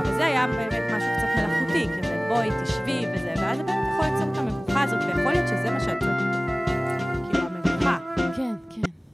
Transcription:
Already playing: E3 C4 A4 A#4
0.03 C3, kick, cross-stick, closed hi-hat
0.35 E3 A3 C4 C5, closed hi-hat
0.52 kick, cross-stick
0.69 A#2 F3 A3 D4 A#4 D5, kick, closed hi-hat
0.87 F3 D4, cross-stick, closed hi-hat
1.00 G5, closed hi-hat
1.18 kick, closed hi-hat
1.36 F2 E3 F3 A3 D4, kick, cross-stick, closed hi-hat
1.68 F3 A3 D4, cross-stick, closed hi-hat
1.84 kick, closed hi-hat
2.01 A2 F3 C4 D4 A4 D5, kick, cross-stick, closed hi-hat
2.34 C3 F3 C4 D4, cross-stick, closed hi-hat
2.48 C3 C5, kick, closed hi-hat
2.69 A2 B2, kick, cross-stick, closed hi-hat
2.87 F3 D4, closed hi-hat
3.01 D5, closed hi-hat
3.16 kick, cross-stick, closed hi-hat
3.34 C3 G3 A#3 E4 G4 E5, kick, closed hi-hat
3.53 cross-stick, closed hi-hat
3.66 G3 A#3 E4 A5, closed hi-hat
3.83 kick
4.01 G2 C3, kick, cross-stick, closed hi-hat
4.18 G3 A#3 E4, closed hi-hat
4.34 cross-stick, closed hi-hat
4.49 kick, closed hi-hat
4.66 B2 G3 D4 F4 F5, kick, cross-stick, closed hi-hat
4.86 closed hi-hat
5.00 D3, cross-stick, closed hi-hat
5.13 D3 G3 D4 F4, kick
5.17 D5
5.34 B2, kick, cross-stick, closed hi-hat
5.66 G3 D4 F4 E5, closed hi-hat
5.82 kick, cross-stick
6.00 C3 G3 A#3 F4 F5, kick, closed hi-hat
6.18 G3 A#3 F4, cross-stick, closed hi-hat
6.33 closed hi-hat
6.48 E5, kick, closed hi-hat
6.67 G2 C3 G3 A#3 F4, kick, cross-stick, closed hi-hat
6.99 G3 A#3 F4 F5, cross-stick, closed hi-hat
7.14 kick, closed hi-hat
7.33 F3 C4 E4 F4 F5, kick, snare
7.64 F3 C4 E4 F4 F5, kick, snare
7.78 F3 C4 E4 F4, kick, snare
7.82 F5
8.17 F3 C4 E4 F4 F5, kick, snare

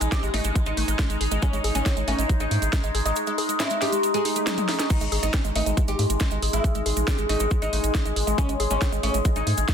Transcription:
Already playing: G#3 D#4 D#5 G#5
0.01 A1 G#3, closed hi-hat, cabasa
0.12 C4 G4, kick, snare, closed hi-hat, cabasa
0.23 G#1 G#3, closed hi-hat, cabasa
0.34 G#1 A3 D#4, open hi-hat
0.44 G#1 G#3, closed hi-hat, cabasa
0.55 G#3, kick, closed hi-hat, cabasa
0.66 G#1 G#3 D#4, closed hi-hat, cabasa
0.77 G#1 A3, open hi-hat
0.88 G#1 G#3, closed hi-hat, cabasa
0.99 G#3, kick, snare, closed hi-hat, cabasa
1.10 G#1 G#3, closed hi-hat, cabasa
1.21 G#1 G#4, open hi-hat
1.31 G#1 G#3, closed hi-hat, cabasa
1.42 G#3 C#4, kick, closed hi-hat, cabasa
1.53 G#1 G#3, closed hi-hat, cabasa
1.64 G#1 G#4, open hi-hat
1.75 G#1 G#3 C#4, closed hi-hat, cabasa
1.86 C4, kick, snare, closed hi-hat, cabasa
1.97 G#1 G#3, closed hi-hat, cabasa
2.08 G#1 A3 C#4, open hi-hat
2.19 G#1 G#3, closed hi-hat, cabasa
2.29 G#3 C#6, kick, closed hi-hat, cabasa
2.40 G#1 G#3 D#4, closed hi-hat, cabasa
2.51 G#2 A3, open hi-hat
2.62 G#1 G#3, closed hi-hat, cabasa
2.73 G#3, kick, snare, closed hi-hat, cabasa
2.84 G#1 G#3, closed hi-hat, cabasa
2.95 G#1 G#4, open hi-hat
3.05 G#1 G#3 D#4, closed hi-hat, cabasa
3.16 G#3, closed hi-hat, cabasa
3.27 G#3, closed hi-hat, cabasa
3.38 G#4, open hi-hat
3.49 G#3, closed hi-hat, cabasa
3.60 C4 E4, snare, closed hi-hat, cabasa
3.70 G#3, closed hi-hat, cabasa
3.82 A3 G4, snare, open hi-hat
3.92 G#3, closed hi-hat, cabasa
4.03 G#3, closed hi-hat, swell, cabasa
4.14 G#3 G#4, closed hi-hat, cabasa
4.25 D#4, open hi-hat
4.36 A3, closed hi-hat, cabasa
4.47 G#3, snare, closed hi-hat, high tom, cabasa
4.58 G#3, closed hi-hat, high tom, cabasa
4.69 A3, snare, open hi-hat
4.79 G#4, snare, closed hi-hat, cabasa
4.90 G#3 D#4 G#4, kick, closed hi-hat, crash, cabasa
5.01 G#1 G#3, closed hi-hat, cabasa
5.12 G#1 G#4, open hi-hat
5.23 G#1 G#3 D#4, closed hi-hat, cabasa
5.33 C4, kick, snare, closed hi-hat, cabasa
5.45 G#1 G#3, closed hi-hat, cabasa
5.55 G#1 A3 D#4, open hi-hat
5.66 G#1 G#3, closed hi-hat, cabasa
5.77 G#3 G#5, kick, closed hi-hat, cabasa
5.88 G#1 G#3 G4, closed hi-hat, cabasa
5.99 G#2 A3, open hi-hat
6.10 G#1 G#3, closed hi-hat, cabasa
6.20 G#3, kick, snare, closed hi-hat, cabasa
6.31 G#1 G#3, closed hi-hat, cabasa
6.42 G#1 G#4, open hi-hat
6.53 G#1 G#3 E4, closed hi-hat, cabasa
6.64 G#3, kick, closed hi-hat, cabasa
6.75 G#1 G#3, closed hi-hat, cabasa
6.86 G#1 G#4, open hi-hat
6.97 A1 G#3, closed hi-hat, cabasa
7.08 C4 G4, kick, snare, closed hi-hat, cabasa
7.18 G#1 G#3, closed hi-hat, cabasa
7.29 G#1 A3 D#4, open hi-hat
7.40 G#1 G#3, closed hi-hat, cabasa
7.51 kick, closed hi-hat, cabasa
7.62 G#1 G#3 D#4, closed hi-hat, cabasa
7.73 G#1 A3, open hi-hat
7.84 G#1 G#3, closed hi-hat, cabasa
7.95 G#3, kick, snare, closed hi-hat, cabasa
8.05 G#1 G#3, closed hi-hat, cabasa
8.16 G#1 G#4, open hi-hat
8.27 G#1 G#3, closed hi-hat, cabasa
8.38 G#3 C#4, kick, closed hi-hat, cabasa
8.49 G#1 G#3, closed hi-hat, cabasa
8.60 G#1 G#4, open hi-hat
8.70 G#1 G#3 C#4, closed hi-hat, cabasa
8.82 C4, kick, snare, closed hi-hat, cabasa
8.92 G#1 G#3, closed hi-hat, cabasa
9.03 G#1 A3 C#4, open hi-hat
9.14 G#1 G#3, closed hi-hat, cabasa
9.25 G#3 C6, kick, closed hi-hat, cabasa
9.36 G#1 G#3 D#4, closed hi-hat, cabasa
9.47 G#2 A3, open hi-hat
9.58 G#1 G#3, closed hi-hat, cabasa
9.68 G#3, kick, snare, closed hi-hat, cabasa

